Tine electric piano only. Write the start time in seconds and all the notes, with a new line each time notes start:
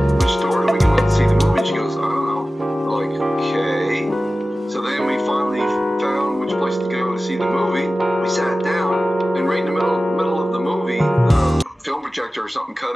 Already playing: F#3 F4 G#4 A#4
0.20 F#3 F4 G#4 A#4
0.80 F#3 F4 G#4 A#4
1.68 D#3 C#4 F4
1.73 G4
2.59 D#3 C#4 F4 G4
3.19 D#3 C#4 F4 G4
4.08 G#3 D#4 F#4
4.12 B4
4.99 G#3 D#4 F#4 B4
5.59 G#3 D#4 F#4 B4
6.48 F#3 F4 G#4
6.53 A#4
7.39 F#3 F4 G#4 A#4
7.99 F#3 F4 G#4 A#4
8.88 F#3 F4 G#4
8.92 A#4
9.79 F#3 F4 G#4 A#4
10.99 F#3 F4 G#4 A#4
11.28 D#3 C#4 F4
11.32 G4